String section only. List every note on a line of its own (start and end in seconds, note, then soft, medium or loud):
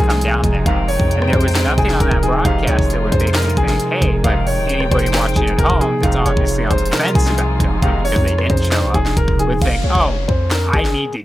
0.00 5.99 C3 medium
0.00 5.99 G#3 medium
0.00 5.99 D#4 medium
0.00 0.62 F4 medium
0.66 2.43 G5 medium
2.45 4.22 F4 medium
4.24 6.02 G5 medium
6.03 9.58 C3 medium
6.03 9.58 G#3 medium
6.03 9.58 D#4 medium
6.03 9.58 F4 medium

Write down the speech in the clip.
to come down there. And there was nothing on that broadcast that would make me think, hey, like anybody watching at home that's obviously on the fence about going because they didn't show up would think, oh, I need to